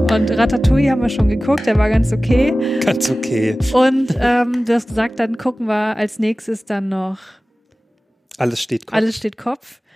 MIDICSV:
0, 0, Header, 1, 5, 480
1, 0, Start_track
1, 0, Tempo, 740741
1, 1494, Time_signature, 4, 2, 24, 8
1, 5902, End_track
2, 0, Start_track
2, 0, Title_t, "Tine electric piano"
2, 0, Program_c, 0, 4
2, 0, Control_c, 0, 64, 127
2, 0, Note_on_c, 0, 56, 70
2, 0, Note_on_c, 0, 60, 65
2, 0, Note_on_c, 0, 63, 62
2, 0, Note_on_c, 0, 65, 65
2, 0, Note_on_c, 0, 72, 81
2, 1462, Note_off_c, 0, 56, 0
2, 1466, Note_off_c, 0, 60, 0
2, 1471, Note_off_c, 0, 63, 0
2, 1475, Note_off_c, 0, 65, 0
2, 1480, Note_off_c, 0, 72, 0
2, 1482, Note_on_c, 0, 58, 72
2, 1491, Note_on_c, 0, 60, 67
2, 1501, Control_c, 0, 64, 0
2, 1501, Note_on_c, 0, 63, 68
2, 1509, Note_on_c, 0, 67, 64
2, 1519, Note_on_c, 0, 72, 74
2, 1598, Control_c, 0, 64, 127
2, 3142, Note_off_c, 0, 58, 0
2, 3146, Note_off_c, 0, 60, 0
2, 3151, Note_off_c, 0, 63, 0
2, 3156, Note_off_c, 0, 67, 0
2, 3160, Note_off_c, 0, 72, 0
2, 3162, Note_on_c, 0, 56, 69
2, 3171, Note_on_c, 0, 60, 65
2, 3180, Note_on_c, 0, 63, 66
2, 3182, Control_c, 0, 64, 0
2, 3189, Note_on_c, 0, 67, 65
2, 3198, Note_on_c, 0, 72, 77
2, 3285, Control_c, 0, 64, 127
2, 4822, Note_off_c, 0, 56, 0
2, 4826, Note_off_c, 0, 60, 0
2, 4831, Note_off_c, 0, 63, 0
2, 4835, Note_off_c, 0, 67, 0
2, 4840, Note_off_c, 0, 72, 0
2, 4861, Note_on_c, 0, 70, 58
2, 4865, Note_on_c, 0, 62, 49
2, 4971, Note_off_c, 0, 70, 0
2, 4974, Note_off_c, 0, 62, 0
2, 4981, Note_on_c, 0, 72, 68
2, 4984, Note_on_c, 0, 63, 55
2, 5091, Note_off_c, 0, 72, 0
2, 5093, Note_off_c, 0, 63, 0
2, 5102, Note_on_c, 0, 74, 65
2, 5105, Note_on_c, 0, 65, 56
2, 5212, Note_off_c, 0, 74, 0
2, 5214, Note_off_c, 0, 65, 0
2, 5221, Note_on_c, 0, 75, 60
2, 5224, Note_on_c, 0, 67, 49
2, 5341, Control_c, 0, 64, 0
2, 5445, Note_off_c, 0, 75, 0
2, 5447, Note_off_c, 0, 67, 0
2, 5902, End_track
3, 0, Start_track
3, 0, Title_t, "Upright bass"
3, 0, Program_c, 1, 32
3, 0, Note_on_c, 1, 39, 78
3, 269, Note_off_c, 1, 39, 0
3, 417, Note_on_c, 1, 38, 86
3, 525, Note_off_c, 1, 38, 0
3, 776, Note_on_c, 1, 41, 81
3, 995, Note_off_c, 1, 41, 0
3, 1257, Note_on_c, 1, 34, 88
3, 1475, Note_off_c, 1, 34, 0
3, 5902, End_track
4, 0, Start_track
4, 0, Title_t, "Muted upright bass strokes"
4, 297, Note_on_c, 9, 29, 42
4, 362, Note_off_c, 9, 29, 0
4, 659, Note_on_c, 9, 29, 44
4, 724, Note_off_c, 9, 29, 0
4, 5902, End_track
5, 0, Start_track
5, 0, Title_t, "Drums"
5, 58, Note_on_c, 9, 26, 101
5, 123, Note_off_c, 9, 26, 0
5, 414, Note_on_c, 9, 36, 82
5, 479, Note_off_c, 9, 36, 0
5, 774, Note_on_c, 9, 36, 78
5, 839, Note_off_c, 9, 36, 0
5, 1022, Note_on_c, 9, 26, 109
5, 1086, Note_off_c, 9, 26, 0
5, 1134, Note_on_c, 9, 36, 83
5, 1199, Note_off_c, 9, 36, 0
5, 1255, Note_on_c, 9, 36, 92
5, 1320, Note_off_c, 9, 36, 0
5, 1494, Note_on_c, 9, 36, 101
5, 1559, Note_off_c, 9, 36, 0
5, 1979, Note_on_c, 9, 26, 111
5, 2044, Note_off_c, 9, 26, 0
5, 2334, Note_on_c, 9, 36, 81
5, 2399, Note_off_c, 9, 36, 0
5, 2694, Note_on_c, 9, 36, 79
5, 2759, Note_off_c, 9, 36, 0
5, 2942, Note_on_c, 9, 26, 107
5, 3007, Note_off_c, 9, 26, 0
5, 3175, Note_on_c, 9, 36, 93
5, 3240, Note_off_c, 9, 36, 0
5, 3898, Note_on_c, 9, 26, 103
5, 3963, Note_off_c, 9, 26, 0
5, 5902, End_track
0, 0, End_of_file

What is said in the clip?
Und Ratatouille haben wir schon geguckt, der war ganz okay. Ganz okay. Und ähm, du hast gesagt, dann gucken wir als nächstes dann noch Alles steht Kopf. Alles steht Kopf.